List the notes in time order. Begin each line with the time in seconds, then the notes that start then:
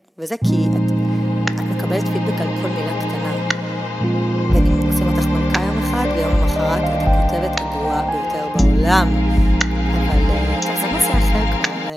0.41 A#2 F3 G#3 A#3 D#4 G#4 C5
0.47 C4 D#4
1.47 finger snap
3.50 finger snap
4.00 A#2 F3 G#3 C4 F4
4.49 C2 D#3 G3 D4 G4, kick
4.54 A#3 D4
5.54 finger snap
6.05 D5
6.32 kick
6.56 D#5
6.83 F5
7.06 G5, kick
7.57 A#5, finger snap
7.85 G5
8.08 F3 A#3 D#4 G#4 G#5
8.55 F3 G#3 C4 G#4 A#4 F5, kick, closed hi-hat
8.59 A#1 C4 D#4
9.37 kick
9.61 finger snap, closed hi-hat
10.12 C2, kick
10.62 closed hi-hat
10.90 G#1
11.13 G#1, kick
11.64 finger snap, closed hi-hat